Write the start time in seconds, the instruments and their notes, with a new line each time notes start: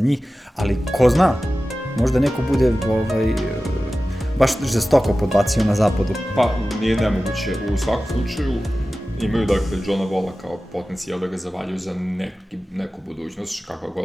0.59 fingered electric bass C#2, fm electric piano F3 C#4 D#4 G#4, kick, closed hi-hat
0.87 grand piano C#5, closed hi-hat
1.01 fingered electric bass C#2, kick
1.15 fingered electric bass D#2, snare, closed hi-hat
1.42 fingered electric bass C#2, fm electric piano F3 C#4 D#4 G#4, kick, closed hi-hat
1.70 grand piano C5, muted fingered electric bass stroke, closed hi-hat
1.85 fingered electric bass C#3
1.98 kick, closed hi-hat
2.12 fingered electric bass D#2
2.26 grand piano A#4, snare, closed hi-hat
2.40 fingered electric bass C#2
2.53 fingered electric bass F#1, fm electric piano F#3 C#4 D#4 A#4, kick, closed hi-hat
2.68 fingered electric bass F1
2.82 fingered electric bass F#1, grand piano C#5, closed hi-hat
3.09 grand piano D#5, closed hi-hat
3.23 fingered electric bass F#1, kick
3.37 fingered electric bass G#1, snare, closed hi-hat
3.65 fingered electric bass F#1, fm electric piano F#3 C#4 D#4 A#4, kick, closed hi-hat
3.93 muted fingered electric bass stroke, kick, closed hi-hat
4.07 fingered electric bass F#2
4.21 kick, closed hi-hat
4.35 fingered electric bass A#1
4.48 snare, closed hi-hat
4.63 fingered electric bass F#1, fm electric piano G#4 C#5
4.76 fingered electric bass F1, fm electric piano A#4 D#5, closed hi-hat
4.90 fingered electric bass F#1, fm electric piano C#5 F#5
5.04 fingered electric bass G#1, fm electric piano C3 F#3 D#4 G#4, kick, closed hi-hat
5.31 grand piano C#5, closed hi-hat
5.46 fingered electric bass G#1, kick
5.59 fingered electric bass A#1, snare, closed hi-hat
5.87 fingered electric bass G#1, fm electric piano F#3 B3 D#4 A#4, kick, closed hi-hat
5.94 fm electric piano C4
6.14 grand piano C5, muted fingered electric bass stroke, closed hi-hat
6.29 fingered electric bass G#2
6.43 kick, closed hi-hat
6.57 fingered electric bass A#1
6.71 snare, closed hi-hat
6.85 fingered electric bass G#1
6.98 fingered electric bass A#1, fm electric piano F3 A#3 C#4 G#4, grand piano D#5, kick, closed hi-hat
7.12 fingered electric bass G#1
7.26 fingered electric bass A#1, grand piano C#5, closed hi-hat
7.54 closed hi-hat
7.68 fingered electric bass A#1, kick
7.82 fingered electric bass C#2, snare, closed hi-hat
8.09 fingered electric bass A#1, fm electric piano F3 A#3 C#4 F4, kick, closed hi-hat
8.37 muted fingered electric bass stroke, kick, closed hi-hat
8.51 fingered electric bass A#2
8.65 kick, closed hi-hat
8.79 fingered electric bass C#2
8.93 snare, closed hi-hat
9.07 fingered electric bass A#1
9.20 fingered electric bass A#1, closed hi-hat, mid tom
9.34 fingered electric bass C2, fm electric piano F3 A#3 C#4 G#4, floor tom
9.48 fingered electric bass C#2, fm electric piano F3 C#4 D#4 G#4, kick, crash